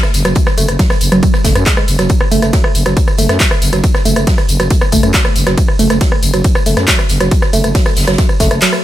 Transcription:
0.03 cross-stick, closed hi-hat, tambourine
0.14 fm bass F#1, snare, closed hi-hat, open hi-hat, tambourine
0.25 fm bass F#1, synth arpeggio sound F#3, cross-stick, closed hi-hat, tambourine
0.35 synth arpeggio sound F#3, kick, closed hi-hat, ride, tambourine
0.46 cross-stick, snare, tambourine
0.57 fm bass F#1, synth arpeggio sound A3, closed hi-hat, open hi-hat, tambourine
0.68 fm bass F#1, cross-stick, closed hi-hat, tambourine
0.79 synth arpeggio sound F#3, kick, snare, closed hi-hat, open hi-hat, ride, tambourine
0.90 cross-stick, snare, tambourine
1.01 fm bass F#1, closed hi-hat, open hi-hat, tambourine
1.12 fm bass F#1, synth arpeggio sound F#3, cross-stick, closed hi-hat, tambourine
1.23 synth arpeggio sound F#3, kick, closed hi-hat, ride, tambourine
1.33 cross-stick, snare, tambourine
1.44 fm bass F#1, synth arpeggio sound A3, kick, snare, closed hi-hat, open hi-hat, tambourine
1.55 fm bass F#2, cross-stick, closed hi-hat, tambourine
1.66 synth arpeggio sound G#3, kick, snare, clap, closed hi-hat, ride, tambourine
1.76 synth arpeggio sound G#3, cross-stick, snare, tambourine
1.88 fm bass F#1, snare, closed hi-hat, open hi-hat, tambourine
1.99 fm bass F#1, synth arpeggio sound F#3, cross-stick, snare, closed hi-hat, tambourine
2.09 kick, closed hi-hat, ride, tambourine
2.21 cross-stick
2.31 fm bass F#1, synth arpeggio sound A3, closed hi-hat, open hi-hat, tambourine
2.42 fm bass F#1, synth arpeggio sound A3, cross-stick, snare, closed hi-hat, tambourine
2.53 synth arpeggio sound F#3, kick, snare, closed hi-hat, ride, tambourine
2.64 cross-stick
2.75 fm bass F#1, closed hi-hat, open hi-hat, tambourine
2.86 fm bass F#1, synth arpeggio sound F#3, cross-stick, closed hi-hat, tambourine
2.97 synth arpeggio sound F#3, kick, closed hi-hat, ride, tambourine
3.08 cross-stick, tambourine
3.17 fm bass F#1, synth arpeggio sound A3, closed hi-hat, open hi-hat, tambourine
3.29 fm bass F#2, synth arpeggio sound A3, cross-stick, snare, closed hi-hat, tambourine
3.40 synth arpeggio sound F#3, kick, snare, clap, closed hi-hat, ride, tambourine
3.51 cross-stick, closed hi-hat, tambourine
3.62 fm bass F#1, snare, closed hi-hat, open hi-hat, tambourine
3.73 fm bass F#1, synth arpeggio sound F#3, cross-stick, closed hi-hat, tambourine
3.84 synth arpeggio sound F#3, kick, closed hi-hat, ride, tambourine
3.95 cross-stick, snare, tambourine
4.05 fm bass F#1, synth arpeggio sound A3, closed hi-hat, open hi-hat, tambourine
4.16 fm bass F#1, synth arpeggio sound A3, cross-stick, closed hi-hat, tambourine
4.27 synth arpeggio sound F#3, kick, snare, closed hi-hat, open hi-hat, ride, tambourine
4.38 cross-stick, snare, tambourine
4.49 fm bass F#1, closed hi-hat, open hi-hat, tambourine
4.60 fm bass F#1, synth arpeggio sound F#3, cross-stick, closed hi-hat, tambourine
4.70 synth arpeggio sound F#3, kick, closed hi-hat, ride, tambourine
4.81 cross-stick, tambourine
4.92 fm bass F#1, synth arpeggio sound A3, kick, closed hi-hat, open hi-hat, tambourine
5.03 fm bass F#2, synth arpeggio sound A3, cross-stick, closed hi-hat, tambourine
5.13 synth arpeggio sound F#3, kick, snare, clap, closed hi-hat, ride, tambourine
5.25 cross-stick, tambourine
5.35 fm bass F#1, snare, closed hi-hat, open hi-hat, tambourine
5.46 fm bass F#1, synth arpeggio sound F#3, cross-stick, snare, closed hi-hat, tambourine
5.57 synth arpeggio sound F#3, kick, closed hi-hat, ride, tambourine
5.68 cross-stick
5.79 fm bass F#1, synth arpeggio sound A3, closed hi-hat, open hi-hat, tambourine
5.90 fm bass F#1, synth arpeggio sound A3, cross-stick, snare, closed hi-hat, tambourine
6.01 synth arpeggio sound F#3, kick, snare, closed hi-hat, ride, tambourine
6.12 cross-stick
6.23 fm bass F#1, closed hi-hat, open hi-hat, tambourine
6.33 fm bass F#1, synth arpeggio sound F#3, cross-stick, closed hi-hat, tambourine
6.44 kick, closed hi-hat, ride, tambourine
6.55 cross-stick, tambourine
6.66 fm bass F#1, synth arpeggio sound A3, closed hi-hat, open hi-hat, tambourine
6.77 fm bass F#2, synth arpeggio sound A3, cross-stick, snare, closed hi-hat, tambourine
6.88 synth arpeggio sound F#3, kick, snare, clap, closed hi-hat, ride, tambourine
6.99 cross-stick, tambourine
7.09 fm bass F#1, snare, closed hi-hat, open hi-hat, tambourine
7.20 fm bass F#1, synth arpeggio sound F#3, cross-stick, closed hi-hat, tambourine
7.31 kick, closed hi-hat, ride, tambourine
7.42 cross-stick, snare, tambourine
7.53 fm bass F#1, synth arpeggio sound A3, closed hi-hat, open hi-hat, tambourine
7.64 fm bass F#1, synth arpeggio sound A3, cross-stick, closed hi-hat, tambourine
7.74 synth arpeggio sound F#3, kick, snare, closed hi-hat, open hi-hat, ride, tambourine
7.86 cross-stick, snare, tambourine
7.96 fm bass F#1, snare, closed hi-hat, open hi-hat, tambourine
8.02 snare, closed hi-hat
8.07 fm bass F#1, synth arpeggio sound F#3, cross-stick, snare, closed hi-hat, tambourine
8.13 snare, closed hi-hat
8.18 synth arpeggio sound F#3, kick, snare, closed hi-hat, ride, tambourine
8.29 cross-stick, tambourine
8.40 fm bass F#1, synth arpeggio sound A3, kick, snare, closed hi-hat, open hi-hat, tambourine
8.51 fm bass F#1, synth arpeggio sound A3, cross-stick, closed hi-hat, tambourine
8.62 synth arpeggio sound F#3, clap, closed hi-hat, ride, tambourine
8.73 cross-stick, tambourine

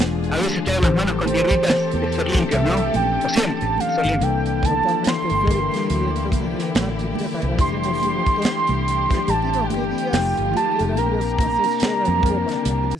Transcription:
Already playing: tine electric piano E3
0.00 fingered electric bass E1, string section E3 D4 F4 G#4, tine electric piano D4 F4, snare, closed hi-hat
0.05 tine electric piano G#3
0.23 closed hi-hat, muted conga
0.40 closed hi-hat, high conga, low conga
0.66 fingered electric bass E1, closed hi-hat
0.82 fingered electric bass A1, tine electric piano E3 A3 C4 G4, string section C4 G4 A4, soft synth lead C5, kick, closed hi-hat, muted conga
1.08 closed hi-hat, muted conga
1.26 closed hi-hat, high conga
1.51 kick, closed hi-hat
1.66 muted fingered electric bass stroke, snare, closed hi-hat, muted conga
1.91 fingered electric bass E2, closed hi-hat, high conga
2.12 closed hi-hat
2.34 tine electric piano E3 A3 C4 D4, kick, snare, closed hi-hat, low conga
2.51 fingered electric bass C2, soft synth lead E5, closed hi-hat
2.77 closed hi-hat, muted conga
2.93 fingered electric bass A#1, tine electric piano E3 A3 C4 C#4, soft synth lead G5, closed hi-hat, high conga
3.03 tine electric piano D4
3.21 closed hi-hat
3.37 soft synth lead A5, muted fingered electric bass stroke, snare, closed hi-hat, muted conga, high conga
3.61 fingered electric bass A1, closed hi-hat, muted conga
3.78 soft synth lead F5, closed hi-hat, high conga, low conga
4.04 fingered electric bass G1, closed hi-hat
4.20 fingered electric bass C2, string section D3 A#3 E4 G4, tine electric piano E3 A#3 D4 A4, soft synth lead G5, closed hi-hat, muted conga
4.46 closed hi-hat
4.63 soft synth lead A5, kick, closed hi-hat, high conga
4.88 tine electric piano E3 A#3 D4 A4, closed hi-hat
5.04 soft synth lead C6, muted fingered electric bass stroke, snare, closed hi-hat, muted conga
5.30 fingered electric bass G1, closed hi-hat, high conga
5.47 tine electric piano D3 A#3 D4 A#4, kick, closed hi-hat
5.53 tine electric piano E3
5.73 snare, closed hi-hat, low conga
5.89 fingered electric bass D2, closed hi-hat, muted conga
6.16 closed hi-hat
6.32 fingered electric bass C2, kick, closed hi-hat, high conga
6.59 snare, closed hi-hat
6.75 fingered electric bass A1, snare, closed hi-hat, muted conga, high conga
6.99 closed hi-hat, muted conga
7.15 open hi-hat, high conga, low conga
7.42 fingered electric bass C2, closed hi-hat
7.58 fingered electric bass F1, tine electric piano E3 A3 D4 G4, string section G3, soft synth lead C6, kick, closed hi-hat, muted conga
7.84 closed hi-hat, muted conga
8.02 closed hi-hat, high conga
8.26 kick, closed hi-hat
8.42 muted fingered electric bass stroke, snare, closed hi-hat
8.67 fingered electric bass C2, closed hi-hat, muted conga, high conga
8.88 closed hi-hat
9.10 tine electric piano E3 A3 D4 G4, kick, snare, closed hi-hat, low conga
9.27 fingered electric bass A1, soft synth lead A5, closed hi-hat, muted conga
9.53 closed hi-hat, muted conga
9.66 fingered electric bass G1, tine electric piano E3, soft synth lead F#5, high conga
9.70 tine electric piano A3 D4 G4, soft synth lead G5, closed hi-hat
9.98 closed hi-hat
10.11 fingered electric bass F1, string section D#3 G3 F4, tine electric piano F3 A3 D#4 G4, snare, closed hi-hat, high conga
10.37 fingered electric bass G1, closed hi-hat
10.54 soft synth lead A5, closed hi-hat, high conga, low conga
10.79 fingered electric bass F1, closed hi-hat
10.93 tine electric piano A#3, soft synth lead A5, muted conga
10.97 fingered electric bass A#1, string section C3 A#3 D4, tine electric piano C4 D4 A#4, soft synth lead A#5, closed hi-hat
11.21 closed hi-hat
11.38 kick, closed hi-hat, high conga
11.63 tine electric piano A#3 C4 D4 A#4, closed hi-hat
11.80 muted fingered electric bass stroke, snare, closed hi-hat
12.05 fingered electric bass F2, closed hi-hat, high conga
12.22 tine electric piano A#3 C4 D4 A#4, kick, closed hi-hat
12.48 snare, closed hi-hat, low conga
12.65 fingered electric bass C2, closed hi-hat, muted conga
12.90 closed hi-hat, muted conga

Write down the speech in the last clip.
a veces tener las manos con tierrita es, es ser limpios, ¿no? O siempre, es ser limpios. Totalmente. Fer Iri, entonces desde Mar Chiquita te agradecemos un montón. Repetinos qué días y en qué horarios haces yoga en vivo para que la gente